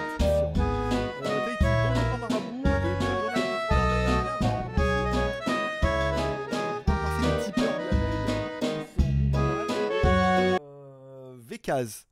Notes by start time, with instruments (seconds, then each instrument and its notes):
Already playing: accordion D#4 A#4
0.19 upright bass D#2, steel-string acoustic guitar G3 A#3 D#4 G4, snare, ride
0.55 upright bass G#1, accordion B3, kick, ride
0.59 accordion G#4
0.74 ride
0.91 steel-string acoustic guitar G#3 B3 D#4 F#4, accordion B4, snare, ride
1.22 steel-string acoustic guitar G#3 B3 D#4 F#4, accordion E5, snare, ride
1.29 accordion D#5
1.60 upright bass A#1, accordion C#5, kick, ride
1.64 accordion E4
1.79 ride
1.89 accordion B4
1.95 steel-string acoustic guitar E3 A#3 C#4 E4, accordion A#4, snare, ride
2.29 steel-string acoustic guitar E3 A#3 C#4 E4, snare, ride
2.64 upright bass F#1, accordion C#4 A#4, kick, ride
2.84 accordion B4, ride
3.00 steel-string acoustic guitar F#3 A#3 C#4 F#4, accordion C#5, snare, ride
3.28 accordion F#5
3.34 steel-string acoustic guitar F#3 A#3 C#4 F#4, accordion E5, snare, ride
3.70 upright bass B1, accordion A4 D#5, kick, ride
3.89 ride
4.06 steel-string acoustic guitar A3 B3 D#4 F#4, snare, ride
4.24 accordion D#5
4.41 upright bass A1, steel-string acoustic guitar A3 B3 D#4 F#4, accordion F#4, snare, ride
4.59 upright bass B1
4.68 accordion A4
4.77 upright bass B1, accordion G#4 C#5, kick, ride
4.97 ride
5.05 accordion D#5
5.11 steel-string acoustic guitar G#3 B3 C#4 E4, snare, ride
5.16 accordion C#5
5.40 accordion E5
5.46 steel-string acoustic guitar G#3 B3 C#4 E4, accordion D#5, snare, ride
5.82 upright bass C#2, accordion E4 C#5, kick, ride
6.00 ride
6.12 steel-string acoustic guitar E3, accordion B4
6.16 steel-string acoustic guitar G#3 C#4 D#4, accordion G#4, snare, ride
6.47 steel-string acoustic guitar E3, accordion A#4
6.51 steel-string acoustic guitar G#3 C#4 D#4, accordion G#4, snare, ride
6.87 upright bass D#2, accordion G4 A#4, kick, ride
7.06 ride
7.22 steel-string acoustic guitar D#3 G3 A#3 D#4, accordion B4, snare, ride
7.53 accordion D#5, snare, ride
7.57 steel-string acoustic guitar D#3 G3 A#3 D#4, accordion C#5
7.77 accordion D#4 B4
7.91 upright bass G#1, kick, ride
8.11 ride
8.27 steel-string acoustic guitar D#3 G#3 B3 D#4, snare, ride
8.61 steel-string acoustic guitar D#3 G#3 B3 D#4, snare, ride
8.99 upright bass C#2, kick, ride
9.33 steel-string acoustic guitar G#3 B3 C#4 E4, violin E4, accordion G#4, ride
9.68 steel-string acoustic guitar G#3 B3 C#4 E4, violin G#4, accordion B4, snare, ride
9.90 violin A4, accordion C#5
10.03 upright bass F#2, accordion F#4 C#5, kick, ride
10.07 violin F#4
10.22 ride
10.37 steel-string acoustic guitar F#3 B3 C#4 F#4, ride